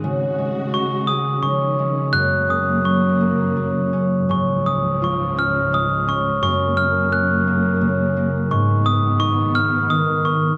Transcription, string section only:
\new Staff \with { instrumentName = "String section" } { \clef bass \time 3/4 \key fis \major \tempo 4 = 86 <cis gis fis'>2 <dis eis cis'>4 | <fis, cis ais>2. | <cis, gis, eis>2. | <fis, cis ais>2. |
<gis, dis b>2. | }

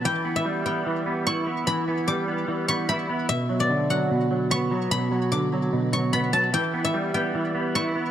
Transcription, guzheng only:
\new Staff \with { instrumentName = "Guzheng" } { \time 4/4 \key e \dorian \tempo 4 = 148 g''8. e''8. g''4. cis'''4 | b''4 d'''4. cis'''8 b''8 r8 | e''8. d''8. fis''4. cis'''4 | b''4 d'''4. cis'''8 b''8 a''8 |
g''8. e''8. g''4. cis'''4 | }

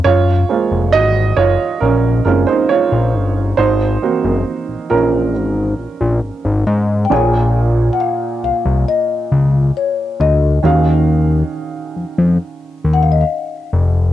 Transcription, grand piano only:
\new Staff \with { instrumentName = "Grand piano" } { \time 4/4 \key bes \minor \tempo 4 = 68 << { <f' des''>4 <ges' ees''>8 <f' des''>8 <des' bes'>8 <des' bes'>16 <ees' c''>16 <f' des''>4 | <ees' c''>4. <des' bes'>2 r8 | <bes, bes aes' des''>1 | <ees des' ges' aes' f''>1 | } \\ { r8 <aes bes f' c''>2 <aes bes c' f'>8 r4 | r8 <bes c' ges'>4. r2 | r1 | r1 | } >> }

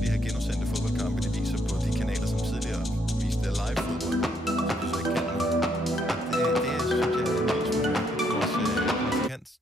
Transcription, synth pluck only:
\new Staff \with { instrumentName = "Synth pluck" } { \time 4/4 \key e \dorian \tempo 4 = 129 r1 | r1 | e'''8. g'''16 r8 e'''8 r16 e'''16 r16 g'''8 e'''16 d'''8 | e'''8. g'''16 r8 e'''8 r16 e'''16 r16 g'''8 e'''16 d'''8 |
d'''8. fis'''16 r8 d'''8 r16 d'''16 r16 fis'''8 d'''16 b''8 | }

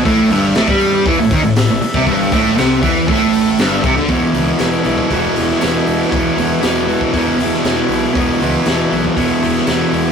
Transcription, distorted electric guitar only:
\new Staff \with { instrumentName = "Distorted electric guitar" } { \clef bass \time 4/4 \key e \major \tempo 4 = 119 a,8 g,8 a,16 g8. e16 a,16 dis16 a,8 a,16 r16 c16 | g,8 a,8 c8 e8 a,4 g,8 c16 d16 | <e, b, e>8 <b, e>8 <e, b, e>8 <b, e>8 <e, b, e>8 <b, e>8 <e, b, e>4 | <e, b, e>8 <b, e>8 <e, b, e>8 <b, e>8 <e, b, e>8 <b, e>8 <e, b, e>4 |
<e, b, e>8 <b, e>8 <e, b, e>8 <b, e>8 <e, b, e>8 <b, e>8 <e, b, e>4 | }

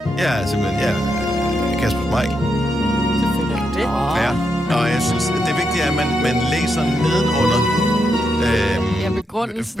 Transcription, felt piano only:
\new Staff \with { instrumentName = "Felt piano" } { \clef bass \time 6/8 \key des \mixolydian \tempo 4. = 53 des,8 aes,8 f8 f'8 des''8 f8 | des,8 aes,8 f8 f'8 des''8 f8 | ees,8 bes,8 ges8 ees'8 bes'8 ges8 | ees,8 bes,8 ges8 ees'8 bes'8 ges8 | }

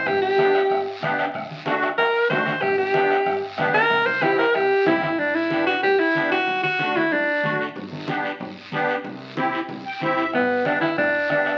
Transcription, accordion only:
\new Staff \with { instrumentName = "Accordion" } { \time 4/4 \key g \major \tempo 4 = 187 << { r1 | r1 | r1 | r1 |
r1 | r1 | r1 | r2 r8 g''8 e''4 |
r1 | } \\ { r4 <b d' g'>8 r4. <b d' g'>8 r8 | r4 <a d' fis'>8 r4. <a d' fis'>8 r8 | r4 <b d' g'>8 r4. <b d' g'>8 r8 | r4 <c' e' g'>8 r4. <c' e' g'>8 r8 |
r4 <b d' g'>8 r4. <b d' g'>8 r8 | r4 <a d' fis'>8 r4. <a d' fis'>8 r8 | r4 <b d' g'>8 r4. <b d' g'>8 r8 | r4 <c' e' g'>8 r4. <c' e' g'>8 r8 |
r4 <b d' g'>8 r4. <b d' g'>8 r8 | } >> }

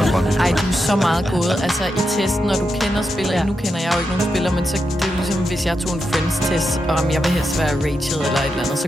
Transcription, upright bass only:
\new Staff \with { instrumentName = "Upright bass" } { \clef bass \time 4/4 \key aes \major \tempo 4 = 108 aes,,4~ aes,,16 r16 aes,4 r16 ees,16 ees,8. r16 | aes,,4~ aes,,16 r16 aes,4 r8. aes,,8 r16 | des,4~ des,16 r16 aes,,4 r16 aes,,16 aes,,8. r16 | des,4~ des,16 r16 aes,,8 aes,,8 f,8 aes,,16 r8. | }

